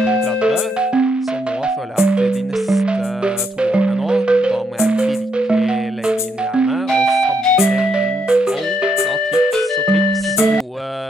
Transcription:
0.00 0.23 A3 medium
0.00 0.89 C5 medium
0.00 0.22 B5 medium
0.07 0.58 F#5 medium
0.22 shaker soft
0.41 0.58 A4 medium
0.41 0.77 E5 medium
0.57 shaker medium
0.77 1.28 F#5 medium
0.93 1.28 C4 medium
1.28 1.45 E5 medium
1.47 1.82 E5 medium
1.63 2.17 F#5 medium
1.98 2.33 G3 medium
1.98 shaker medium
2.17 2.68 B4 medium
2.33 shaker soft
2.53 3.04 A4 medium
2.69 3.03 G3 medium
2.88 3.39 E5 medium
3.04 shaker soft
3.22 3.58 G4 medium
3.22 3.74 D5 medium
3.38 shaker medium
3.58 4.09 C5 medium
3.74 4.09 G3 medium
4.09 4.27 B4 medium
4.28 4.63 B4 medium
4.44 4.97 C5 medium
4.79 5.14 A3 medium
4.79 shaker medium
4.98 5.49 C5 medium
4.98 shaker soft
5.14 shaker soft
5.33 5.84 B4 medium
5.50 5.84 A3 medium
5.68 6.19 F#5 medium
6.03 6.19 A4 medium
6.03 6.38 E5 medium
6.03 shaker soft
6.19 shaker medium
6.38 6.89 F#5 medium
6.54 6.89 C4 medium
6.88 7.06 E5 medium
6.88 7.44 G5 loud
7.08 7.43 E5 medium
7.23 7.77 F#5 medium
7.43 7.61 F#5 medium
7.58 7.93 G3 medium
7.58 8.12 G4 medium
7.58 8.29 E5 medium
7.58 shaker medium
7.78 8.29 E5 medium
7.94 8.48 D5 medium
8.28 8.63 B4 medium
8.28 shaker soft
8.47 8.81 G4 medium
8.47 shaker soft
8.57 8.62 E5 medium
8.61 9.53 D5 medium
8.82 8.97 G4 medium
8.82 9.33 E5 medium
8.98 9.52 G4 medium
8.98 shaker medium
9.33 9.68 B4 medium
9.33 shaker soft
9.52 10.03 A4 medium
9.52 9.69 B4 medium
9.52 shaker soft
9.68 10.21 D5 medium
9.88 10.22 G3 medium
10.22 10.39 D5 medium
10.37 10.60 A3 medium
10.37 10.60 A4 medium
10.37 10.60 E5 loud
10.37 shaker medium

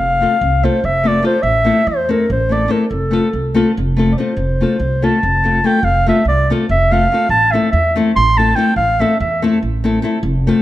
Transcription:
0.00 0.24 F1 medium
0.00 0.66 F5 loud
0.20 0.35 A3 medium
0.20 0.36 C4 medium
0.20 0.36 F4 medium
0.20 0.36 A4 medium
0.41 0.67 C2 medium
0.63 0.78 A3 medium
0.63 0.78 C4 medium
0.63 0.79 F4 medium
0.63 0.79 A4 medium
0.63 0.87 C5 medium
0.84 1.20 F1 medium
0.84 1.09 E5 loud
1.04 1.19 A3 medium
1.04 1.19 C4 medium
1.04 1.19 F4 medium
1.04 1.20 A4 medium
1.04 1.25 D5 medium
1.22 1.38 A3 medium
1.22 1.38 C4 soft
1.22 1.38 F4 medium
1.22 1.39 A4 medium
1.22 1.44 C5 loud
1.42 1.70 A1 medium
1.42 1.89 E5 loud
1.65 1.80 A3 medium
1.65 1.81 C4 medium
1.65 1.81 E4 medium
1.65 1.81 A4 medium
1.87 2.13 E2 medium
1.87 2.12 C5 loud
2.09 2.24 A3 medium
2.09 2.24 C4 medium
2.09 2.25 E4 medium
2.09 2.25 A4 medium
2.09 2.31 A#4 medium
2.30 2.66 A1 loud
2.30 2.54 C5 medium
2.49 2.65 A3 medium
2.49 2.66 C4 soft
2.49 2.66 E4 medium
2.49 2.66 A4 medium
2.49 2.73 D5 medium
2.68 2.84 A3 medium
2.68 2.84 C4 medium
2.68 2.85 E4 medium
2.68 2.85 A4 medium
2.68 2.82 A#4 medium
2.82 2.91 A#4 soft
2.89 3.17 F1 medium
2.89 3.57 A4 medium
3.11 3.27 A3 medium
3.11 3.27 C4 medium
3.11 3.28 F4 medium
3.11 3.28 A4 medium
3.33 3.60 C2 medium
3.54 3.70 A3 medium
3.54 3.71 C4 medium
3.54 3.71 F4 medium
3.54 3.71 A4 medium
3.77 4.14 F1 medium
3.96 4.12 A3 medium
3.96 4.13 C4 medium
3.96 4.13 F4 soft
3.96 4.13 A4 medium
4.12 4.19 D5 medium
4.18 4.32 A3 medium
4.18 4.32 C4 medium
4.18 4.33 F4 medium
4.18 4.33 A4 medium
4.18 5.06 C5 medium
4.37 4.63 F1 medium
4.61 4.75 A3 medium
4.61 4.75 C4 soft
4.61 4.76 F4 medium
4.61 4.76 A4 medium
4.79 5.06 C2 medium
5.02 5.18 A3 medium
5.02 5.18 C4 medium
5.02 5.18 F4 medium
5.02 5.18 A4 medium
5.02 5.67 A5 medium
5.23 5.59 F1 medium
5.44 5.59 A3 medium
5.44 5.59 C4 medium
5.44 5.59 F4 medium
5.44 5.60 A4 medium
5.64 5.78 A3 medium
5.64 5.78 C4 soft
5.64 5.79 F4 medium
5.64 5.79 A4 medium
5.64 5.86 G5 medium
5.83 6.09 F1 medium
5.83 6.08 F5 loud
6.07 6.21 A3 medium
6.07 6.22 C4 medium
6.07 6.22 F4 medium
6.07 6.23 A4 medium
6.07 6.27 E5 medium
6.25 6.52 C2 medium
6.25 6.50 D5 medium
6.50 6.65 A3 medium
6.50 6.65 C4 medium
6.50 6.65 F4 medium
6.50 6.66 A4 medium
6.69 7.06 F1 medium
6.69 6.94 E5 medium
6.91 7.06 A3 medium
6.91 7.06 C4 medium
6.91 7.06 F4 medium
6.91 7.07 A4 medium
6.91 7.30 F5 loud
7.12 7.25 A3 medium
7.12 7.26 C4 medium
7.12 7.26 F4 medium
7.12 7.27 A4 medium
7.29 7.56 A1 medium
7.29 7.53 A5 loud
7.52 7.68 A3 medium
7.52 7.68 C4 medium
7.52 7.69 E4 soft
7.52 7.69 A4 medium
7.52 7.71 E5 medium
7.71 7.99 E2 medium
7.71 7.95 E5 loud
7.96 8.11 A3 medium
7.96 8.11 C4 medium
7.96 8.12 E4 medium
7.96 8.11 A4 medium
8.16 8.53 A1 loud
8.16 8.39 C6 loud
8.38 8.52 A3 medium
8.38 8.53 C4 medium
8.38 8.53 E4 medium
8.38 8.53 A4 medium
8.38 8.57 A5 loud
8.56 8.71 A3 medium
8.56 8.71 C4 medium
8.56 8.72 E4 medium
8.56 8.72 A4 medium
8.56 8.76 G5 medium
8.76 9.02 A1 medium
8.76 9.02 F5 loud
8.99 9.14 A3 medium
8.99 9.15 C4 medium
8.99 9.15 E4 medium
8.99 9.15 A4 medium
8.99 9.20 E5 medium
9.20 9.46 E2 loud
9.20 9.42 E5 medium
9.42 9.57 A3 medium
9.42 9.57 C4 medium
9.42 9.58 E4 medium
9.42 9.58 A4 medium
9.63 9.99 A1 medium
9.84 9.98 A3 medium
9.84 9.98 C4 medium
9.84 9.99 E4 medium
9.84 9.99 A4 medium
10.02 10.17 A3 medium
10.02 10.17 C4 medium
10.02 10.18 E4 medium
10.02 10.18 A4 medium
10.23 10.49 F1 loud
10.47 10.61 A3 medium
10.47 10.61 C4 medium
10.47 10.61 F4 medium
10.47 10.61 A4 medium

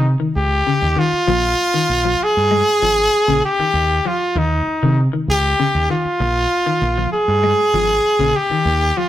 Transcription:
0.00 0.14 C3 medium
0.20 0.37 D#3 medium
0.36 0.61 C#2 medium
0.36 1.00 G4 medium
0.67 0.83 C#3 medium
0.82 0.95 D#2 medium
0.96 1.13 D#3 medium
0.96 2.25 F4 loud
1.12 muted fingered electric bass stroke soft
1.28 1.53 A#1 medium
1.28 1.44 F3 medium
1.74 1.91 D#3 medium
1.89 2.14 A#1 medium
2.05 2.21 F3 medium
2.23 3.44 G#4 loud
2.37 2.61 G2 medium
2.51 2.68 G#3 medium
2.82 3.07 G#1 medium
2.82 2.99 F3 medium
3.28 3.40 A#1 medium
3.28 3.45 C#3 medium
3.45 4.08 G4 medium
3.59 3.76 D#3 medium
3.59 muted fingered electric bass stroke soft
3.74 3.99 D#2 medium
4.05 4.22 F3 medium
4.05 4.39 F4 medium
4.35 4.60 D#2 medium
4.35 4.53 D#3 medium
4.35 5.02 D#4 medium
4.83 5.07 C3 medium
4.83 4.99 D#3 medium
5.13 5.30 D#3 medium
5.28 5.53 C#2 medium
5.28 5.86 G4 medium
5.60 5.76 C#3 medium
5.75 5.87 D#2 medium
5.90 6.06 D#3 medium
5.90 7.09 F4 medium
6.05 muted fingered electric bass stroke soft
6.20 6.45 A#1 medium
6.20 muted clean electric guitar stroke medium
6.66 6.83 D#3 medium
6.81 7.06 A#1 medium
6.98 7.14 F3 medium
7.13 8.37 G#4 medium
7.28 7.53 G2 medium
7.43 7.60 G#3 medium
7.73 7.98 G#1 medium
7.73 7.90 F3 medium
8.04 muted fingered electric bass stroke soft
8.19 8.32 A#1 medium
8.19 8.36 C#3 medium
8.36 8.99 G4 loud
8.50 8.67 D#3 medium
8.50 muted fingered electric bass stroke soft
8.65 8.90 D#2 medium
8.97 9.09 F3 medium
8.97 9.09 F4 medium

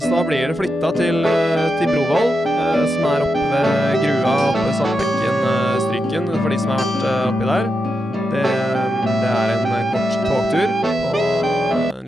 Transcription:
0.00 0.93 E2 medium
0.00 0.62 E5 medium
0.34 1.23 G#4 medium
0.65 1.53 D4 medium
0.94 1.82 E2 medium
0.94 2.73 G#3 medium
1.24 2.12 G#4 medium
1.24 1.33 A4 medium
1.24 1.33 C#5 medium
1.24 1.54 E5 medium
1.54 2.43 D4 medium
1.54 1.84 G5 medium
1.83 2.72 E2 medium
1.83 2.14 D5 medium
2.13 3.03 G#4 medium
2.13 2.21 A4 medium
2.13 2.21 C#5 medium
2.13 2.43 E5 medium
2.45 3.34 D4 medium
2.45 2.76 G5 medium
2.74 3.64 E2 medium
2.74 3.60 G#3 medium
2.74 3.06 D5 medium
3.04 3.60 G#4 medium
3.04 3.33 E5 medium
3.35 3.61 D4 medium
3.35 3.63 G5 medium
3.63 4.54 A2 medium
3.63 7.19 E3 medium
3.63 4.55 G3 medium
3.63 4.23 C#4 medium
3.63 3.92 G4 medium
3.63 3.72 A4 medium
3.63 3.69 C#5 medium
3.63 3.93 E5 medium
3.93 4.84 G4 medium
3.93 4.23 E5 medium
4.23 4.38 B3 medium
4.23 4.53 G5 medium
4.38 5.12 C#4 soft
4.54 5.42 A2 medium
4.54 6.33 G3 medium
4.54 4.62 A4 medium
4.54 4.63 C#5 medium
4.54 4.83 E5 medium
4.84 4.99 E4 medium
4.84 4.91 F#4 medium
4.84 4.91 A4 medium
4.84 6.00 C#5 loud
4.99 5.72 G4 medium
5.13 6.03 C#4 medium
5.43 6.32 A2 medium
5.73 6.63 G4 medium
6.04 6.93 C#4 medium
6.33 7.22 A2 medium
6.33 8.13 G3 medium
6.63 6.78 E4 medium
6.78 7.23 G4 soft
6.94 7.20 C#4 medium
7.24 8.12 A2 medium
7.55 8.43 G4 medium
7.84 8.73 C#4 medium
8.13 9.01 A2 medium
8.13 9.92 G3 medium
8.44 9.32 G4 medium
8.44 8.50 A4 medium
8.44 8.52 C#5 medium
8.44 8.72 E5 medium
8.74 9.61 C#4 medium
8.74 9.03 G5 medium
9.02 9.91 A2 medium
9.02 9.33 E5 medium
9.33 10.21 G4 medium
9.33 9.62 E5 medium
9.62 10.51 C#4 medium
9.62 9.93 G5 medium
9.92 10.82 A2 medium
9.92 10.82 G3 medium
9.92 10.22 E5 medium
10.22 10.79 G4 medium
10.22 10.52 E5 medium
10.52 10.79 C#4 medium
10.52 10.82 G5 medium
10.82 11.71 E2 medium
10.82 10.90 A4 medium
10.82 10.90 C#5 medium
10.82 11.12 E5 medium
11.13 11.91 G#4 medium
11.13 11.42 E5 loud
11.42 11.91 D4 medium
11.42 11.75 G5 medium
11.72 11.91 E2 medium
11.72 11.91 G#3 medium
11.72 11.91 E5 medium

